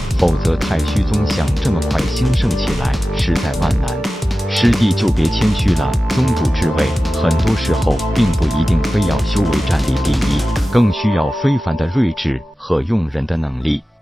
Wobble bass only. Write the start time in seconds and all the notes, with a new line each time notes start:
1.99 A#1
2.34 G1
4.22 G2
5.08 A1
7.48 C2
7.82 A1
8.85 A1
9.88 C2
10.05 A1
10.22 A1
10.56 G1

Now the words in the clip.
否则太虚宗想这么快兴盛起来，实在万难。师弟就别谦虚了，宗主之位，很多时候并不一定非要修为战力第一，更需要非凡的睿智和用人的能力。